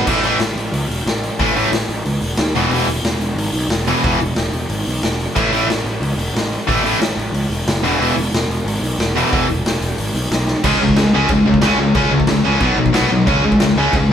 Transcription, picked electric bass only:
0.07 A1
0.24 A1
0.39 A1
0.56 A1
0.73 C#2
0.89 E1
1.06 A1
1.39 A1
1.56 A1
1.71 A1
1.89 A1
2.05 C#2
2.22 E1
2.39 D#2
2.55 E1
2.70 E1
2.87 E1
3.03 E1
3.20 E1
3.36 G#1
3.53 B1
3.69 E1
4.04 E1
4.20 E1
4.37 E1
4.53 E1
4.70 G#1
4.88 B1
5.03 E1
5.36 A1
5.53 A1
5.67 A1
5.85 A1
6.01 C#2
6.16 E1
6.33 A1
6.68 A1
6.85 A1
7.00 A1
7.17 A1
7.33 C#2
7.50 E1
7.67 F#1
7.83 E1
8.00 E1
8.17 E1
8.32 E1
8.48 E1
8.65 G#1
8.82 B1
8.99 E1
9.33 E1
9.50 E1
9.65 E1
9.81 E1
9.98 G#1
10.14 B1
10.31 B1
10.64 C#2
10.80 C#2
10.96 C#2
11.14 C#2
11.30 C#2
11.46 C#2
11.62 C#2
11.78 C#2
11.95 C#2
12.11 C#2
12.27 C#2
12.45 C#2
12.61 B1
12.77 B1
12.94 B1
13.11 B1
13.27 C#2
13.43 C#2
13.59 C#2
13.76 C#2
13.93 C#2
14.09 C#2

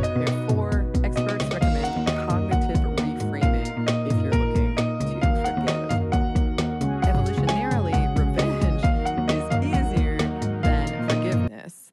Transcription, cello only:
0.16 B2
0.27 B2
0.50 B2
0.72 B2
0.95 B2
1.17 B2
1.40 C#2
1.62 D#2
1.96 D#2
2.08 D#2
2.30 D#2
2.52 D#2
2.75 D#2
2.98 D#2
3.21 G#2
3.43 A#2
3.77 A#2
3.88 A#2
4.11 A#2
4.33 A#2
4.55 A#2
4.78 A#2
5.01 C#2
5.23 D#2
5.57 D#2
5.68 D#2
5.91 D#2
6.13 D#2
6.36 D#2
6.59 D#2
6.81 C#2
7.38 C#2
7.49 C#2
7.71 C#2
7.94 C#2
8.16 C#2
8.39 C#2
8.62 C#2
8.84 D#2
9.18 D#2
9.29 D#2
9.52 D#2
9.74 D#2
9.97 D#2
10.19 D#2
10.42 G#2
10.64 A#2
10.98 A#2
11.10 A#2
11.32 A#2

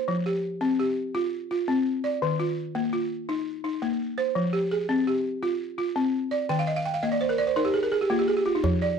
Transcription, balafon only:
Already playing: C5
0.08 F3
0.26 G4
0.61 C4
0.79 G4
1.15 F4
1.51 F4
1.68 C4
2.04 D5
2.22 D#3
2.40 F4
2.75 A#3
2.93 F4
3.29 D#4
3.64 D#4
3.82 A#3
4.18 C5
4.35 F3
4.53 G4
4.71 G#4
4.89 C4
5.07 G4
5.43 F4
5.78 F4
5.96 C4
6.31 D5
6.49 D#3 G5
6.59 F5
6.67 D#5
6.76 F5
6.85 G5
6.94 F5
7.03 A#3 D#5
7.12 D5
7.21 C5
7.29 A#4
7.38 D5
7.47 C5
7.56 D#4 A#4
7.65 G4
7.74 G#4
7.83 A#4
7.92 G#4
8.01 G4
8.10 A#3 F4
8.19 G4
8.28 G#4
8.37 G4
8.46 F4
8.55 D#4
8.64 F3
8.82 D5

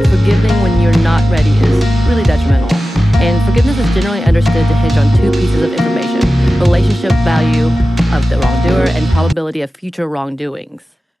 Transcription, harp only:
Already playing: A#3 C#4 A#4
0.49 A#3
1.82 A#3
3.14 A#3
4.46 A#3
5.78 A#3
7.10 A#3
8.43 A#3

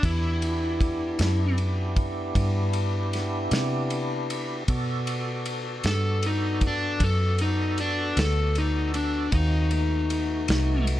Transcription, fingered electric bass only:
0.03 E2
1.20 F#2
2.35 G2
3.51 C3
4.68 B2
5.84 G2
7.00 F#2
8.17 D2
9.32 D#2
10.49 C2

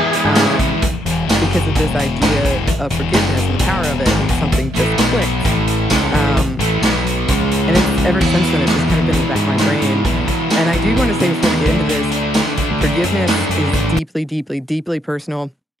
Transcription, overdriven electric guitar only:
Already playing: E3 G#3 B3
0.11 G#3 B3 E4
0.34 E3 G#3 B3 E4
0.57 E3 G#3 B3 E4
4.74 A2 E3 A3
4.97 B2 F#3 B3
5.45 A2 E3 A3
5.90 C#3 G#3 C#4
6.13 A2 E3 A3
6.60 A2 E3 A3
6.82 B2 F#3 B3
7.28 C#3 G#3 C#4
8.20 E2 B2 E3
8.43 E2 B2 E3
8.66 E2 B2 E3
8.90 E2 B2 E3
9.11 E2 B2 E3
9.34 E2 B2 E3
9.58 E2 B2 E3
9.80 E2 B2 E3
10.03 E2 B2 E3
10.26 E2 B2 E3
10.49 E2 B2 E3
10.72 E2 B2 E3
10.96 E2 B2 E3
11.18 E2 B2 E3
11.42 E2 B2 E3
11.65 D3 A3 D4
11.88 D3 A3 D4
12.11 D3 A3 D4
12.34 D3 A3 D4
12.56 D3 A3 D4
12.80 D3 A3 D4
13.04 D3 A3 D4
13.27 D3 A3 D4
13.50 D3 A3 D4
13.73 D3 A3 D4
13.96 D3

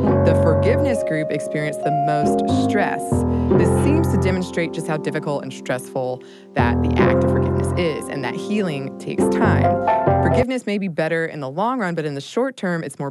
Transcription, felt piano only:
0.03 G#3 C#4
0.09 F#4 C#5
2.23 G#3 C#4 F#4
2.27 A#4
3.51 G3 C4
3.56 F4 A4
6.99 G3 C4
7.04 F4 C5
9.18 G3 C4 F4 A4
9.64 C5 F5
9.88 E5 A5
10.06 D5 G5
10.31 B4 E5

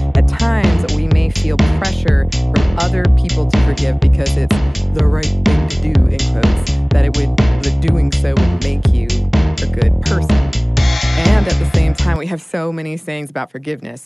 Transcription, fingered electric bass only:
0.15 C#2
0.40 C#2
0.63 F2
0.88 F#1
1.11 F#1
1.36 F#1
1.59 D#2
1.84 E1
2.09 E1
2.33 B1
2.56 E1
2.82 B1
3.05 B1
3.30 B1
3.54 B1
3.79 C#2
4.02 C#2
4.27 C#2
4.51 C#2
4.76 F#1
4.99 F#1
5.24 F#1
5.47 D#2
5.73 E1
5.95 E1
6.20 B1
6.43 E1
6.68 C#2
6.91 B1
7.15 B1
7.39 B1
7.65 C#2
7.88 C#2
8.13 C#2
8.37 F2
8.61 F#1
8.85 F#1
9.09 F#1
9.33 D#2
9.58 E1
9.82 E1
10.06 D#2
10.29 C#2
10.55 A#1
10.78 B1
11.03 B1
11.26 B1
11.51 C#2
11.74 C#2
11.99 C#2

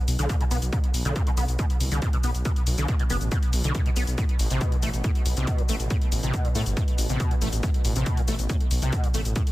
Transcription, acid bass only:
0.19 D3
0.29 B2
0.41 B2
0.51 B3
0.73 B2
1.05 D3
1.16 B2
1.27 B2
1.38 B3
1.59 B2
1.92 D3
2.02 B2
2.13 B2
2.24 B3
2.45 B2
2.78 D3
2.89 B2
3.00 B2
3.10 B3
3.32 B2
3.64 D3
3.75 B2
3.86 B2
3.97 B3
4.18 A2
4.51 C3
4.61 B2
4.72 A2
4.83 A3
5.05 A2
5.37 C3
5.48 B2
5.59 A2
5.69 A3
5.91 A2
6.23 C3
6.34 B2
6.45 A2
6.55 A3
6.77 A2
7.10 C3
7.20 B2
7.31 A2
7.42 A3
7.63 A2
7.96 C3
8.06 B2
8.18 A2
8.28 A3
8.50 A2
8.82 C3
8.93 B2
9.04 A2
9.14 A3
9.36 A2

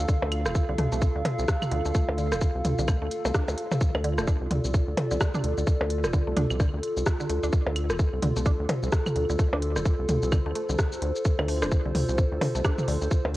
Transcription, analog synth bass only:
0.23 D2
0.46 D1
0.69 C2
0.79 D2
0.92 C2
1.16 D2
1.39 C2
1.72 D2
1.85 D2
2.09 D2
2.32 D1
2.55 C2
2.65 D2
2.78 C2
3.02 D2
3.25 C2
3.48 D2
3.95 D2
4.18 D1
4.41 C2
4.51 D2
4.64 C2
4.88 D2
5.11 C2
5.44 D2
5.58 D2
5.81 D2
6.04 D1
6.27 C2
6.37 D2
6.51 C2
6.74 D2
6.97 C2
7.30 D2
7.43 D2
7.67 D2
7.90 D1
8.13 C2
8.23 D2
8.37 C2
8.60 D2
8.83 C2
9.16 D2
9.30 D2
9.53 D2
9.76 D1
9.99 C2
10.09 D2
10.23 C2
10.46 D2
10.69 C2
11.02 D2
11.39 D2
11.62 D1
11.85 C2
11.95 D2
12.09 C2
12.32 D2
12.55 C2
12.88 D2
13.02 D2
13.25 D2

